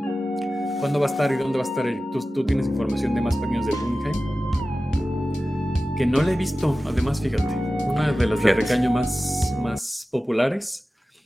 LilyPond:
<<
  \new Staff \with { instrumentName = "Soft synth lead" } { \time 6/8 \key ges \lydian \tempo 4. = 49 ges''4. bes''4 r8 | r8 aes''8 bes''8 c'''4 aes''8 | a''2~ a''8 r8 | fis''8. bes''16 bes''8 fis''8. fis''8. | }
  \new Staff \with { instrumentName = "Tine electric piano" } { \time 6/8 \key ges \lydian <aes des' ges' bes'>2. | <aes des' ees' fes' f' c''>2. | <a des' ees' ges' a'>2. | <aes cis' d' fis' bes'>2. | }
  \new Staff \with { instrumentName = "Tonewheel organ" } { \time 6/8 \key ges \lydian << { <ges bes'>2. | <des c''>2. | <ges a'>2. | <aes fis'>2. | } \\ { des'2. | ees'2.~ | ees'2. | bes2. | } >> }
  \new Staff \with { instrumentName = "Fretless electric bass" } { \clef bass \time 6/8 \key ges \lydian r2. | des,2 aes,,8 f,,8 | ges,,4. ges,,4 aes,,8 | bes,,2 fis,,8 cis,8 | }
  \new DrumStaff \with { instrumentName = "Drums" } \drummode { \time 6/8 r4. r4. | <hh bd>8 hh8 <hh bd>8 <hh sn>8 hh8 <hh bd>8 | <hh bd>8 hh8 <hh bd>8 <hh sn>8 hh8 <hh bd>8 | <hh bd>8 hh8 <hh bd>8 <hh sn>8 hh8 <hh bd>8 | }
>>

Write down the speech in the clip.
¿Cuándo va a estar y dónde va a estar Eric? ¿Tú, tú tienes información de más pequeños del Guggenheim? que no la he visto, además, fíjate, una de las de recaño más, más populares.